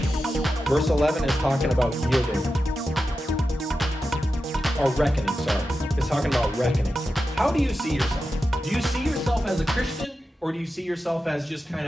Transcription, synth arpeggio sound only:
0.03 0.06 D#3 loud
0.14 0.17 D#4 medium
0.24 0.29 A#3 medium
0.35 0.38 D#3 loud
0.45 0.48 D#4 medium
0.56 0.60 A#3 medium
0.66 0.69 D#3 loud
0.77 0.79 D#4 medium
0.87 0.92 A#3 medium
0.98 1.00 D#3 loud
1.08 1.11 D#4 medium
1.19 1.23 A#3 medium
1.29 1.32 D#3 loud
1.40 1.42 D#4 medium
1.50 1.55 A#3 medium
1.61 1.63 D#3 loud
1.71 1.74 D#4 medium
1.82 1.86 A#3 medium
1.92 1.95 D#3 loud
2.03 2.05 D#4 medium
2.13 2.18 A#3 medium
2.24 2.26 D#3 loud
2.34 2.37 D#4 medium
2.45 2.49 A#3 medium
2.55 2.58 D#3 loud
2.66 2.68 D#4 medium
2.76 2.81 A#3 medium
2.87 2.89 D#3 loud
2.97 3.00 D#4 medium
3.08 3.12 A#3 medium
3.18 3.21 D#3 loud
3.28 3.31 D#4 medium
3.39 3.44 A#3 medium
3.49 3.52 D#3 loud
3.60 3.63 D#4 medium
3.70 3.75 A#3 medium
3.81 3.84 D#3 loud
3.91 3.94 D#4 medium
4.02 4.06 A#3 medium
4.12 4.15 D#3 loud
4.23 4.26 D#4 medium
4.33 4.38 A#3 medium
4.44 4.47 D#3 loud
4.54 4.57 D#4 medium
4.65 4.69 A#3 medium
4.75 4.78 D#3 loud
4.86 4.89 D#4 medium
4.96 5.01 A#3 medium
5.07 5.09 D#3 loud
5.17 5.20 D#4 medium
5.28 5.32 A#3 medium
5.38 5.41 D#3 loud
5.49 5.51 D#4 medium
5.59 5.64 A#3 medium
5.70 5.72 D#3 loud
5.80 5.83 D#4 medium
5.91 5.95 A#3 medium
6.01 6.04 D#3 loud
6.12 6.14 D#4 medium
6.22 6.27 A#3 medium
6.33 6.35 D#3 loud
6.43 6.46 D#4 medium
6.54 6.58 A#3 medium
6.64 6.67 D#3 loud
6.75 6.79 D#3 medium
6.85 6.90 A#3 medium
6.96 6.98 D#3 loud
7.06 7.11 D#3 medium
7.17 7.21 A#3 medium
7.27 7.30 D#3 loud
7.38 7.42 D#3 medium
7.48 7.53 A#3 medium
7.58 7.61 D#3 loud
7.69 7.74 D#3 medium
7.80 7.84 A#3 medium
7.90 7.93 D#3 loud
8.00 8.05 D#3 medium
8.11 8.16 A#3 medium
8.21 8.24 D#3 loud
8.32 8.37 D#3 medium
8.42 8.47 A#3 medium
8.53 8.56 D#3 loud
8.63 8.68 D#3 medium
8.74 8.78 A#3 medium
8.84 8.87 D#3 loud
8.95 8.99 D#3 medium
9.05 9.10 A#3 medium
9.16 9.19 D#3 loud
9.26 9.31 D#3 medium
9.37 9.41 A#3 medium
9.47 9.50 D#3 loud
9.58 9.62 D#3 medium
9.68 9.73 A#3 medium
9.79 9.82 D#3 loud
9.89 9.94 D#3 medium
10.00 10.04 A#3 medium

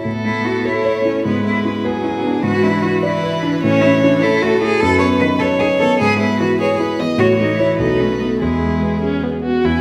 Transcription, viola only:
0.06 0.67 B3 soft
0.66 1.25 A3 soft
1.25 1.86 G#3 soft
1.85 2.44 F#3 soft
2.44 4.25 E3 soft
4.23 4.82 A3 medium
5.22 5.36 D#3 medium
5.81 5.96 D#3 medium
6.41 6.55 E3 medium
7.01 7.15 E3 medium
7.19 7.80 E3 soft
7.79 8.43 A3 soft
8.41 9.02 G#3 soft
9.02 9.25 C#4 medium
9.23 9.43 B3 soft
9.44 9.67 F#4 soft
9.65 9.80 E4 medium

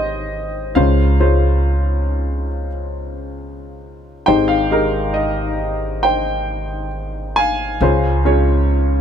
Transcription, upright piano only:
0.00 0.72 G#1 medium
0.00 0.72 G#2 medium
0.00 0.73 G4 medium
0.00 0.77 C5 medium
0.00 0.78 C#5 medium
0.00 0.79 D#5 medium
0.75 4.24 C#2 medium
0.75 4.24 C#3 medium
0.75 1.13 G#3 medium
0.75 1.13 C#4 medium
0.75 1.13 F4 medium
0.75 1.13 C5 medium
0.75 2.47 F5 medium
1.20 2.67 G#3 medium
1.20 2.67 C#4 medium
1.20 2.67 F4 medium
1.20 2.67 C5 medium
4.26 7.76 G#1 medium
4.26 7.76 G#2 medium
4.26 4.64 G#3 medium
4.26 4.64 D#4 medium
4.26 4.65 G4 medium
4.26 4.65 C5 medium
4.26 4.50 G5 loud
4.48 5.17 F5 medium
4.71 6.19 G#3 medium
4.71 6.19 D#4 medium
4.71 6.19 G4 medium
4.71 6.19 A#4 medium
5.14 6.06 D#5 medium
6.03 7.77 C5 medium
6.03 6.88 G5 medium
7.36 9.01 F5 medium
7.36 9.01 G#5 loud
7.81 9.01 C#2 medium
7.81 9.01 C#3 medium
7.81 8.18 G#3 medium
7.81 8.18 C#4 medium
7.81 8.18 F4 medium
7.81 8.18 C5 medium
8.25 9.01 G#3 medium
8.25 9.01 C#4 medium
8.25 9.01 F4 medium
8.25 9.01 C#5 medium

